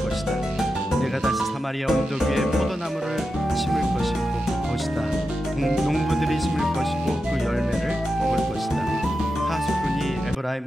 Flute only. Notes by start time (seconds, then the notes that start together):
2.86 D5
3.19 F#5
3.36 G5
3.67 G5
4.00 A5
4.15 G#5
4.48 G5
4.65 F5
4.82 D#5
5.46 D#5
5.61 F5
5.77 G5
5.94 G#5
6.59 A#5
6.75 G#5
7.24 E5
7.41 D5
7.73 E5
8.06 G5
8.55 G5
8.72 A5
9.04 B5
9.37 C6
9.52 A5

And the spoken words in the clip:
것이다. 내가 다시 사마리아 언덕 위에 포도나무를 심을 것이고 것이다. 농부들이 심을 것이고 그 열매를 먹을 것이다. 파수꾼이 에브라임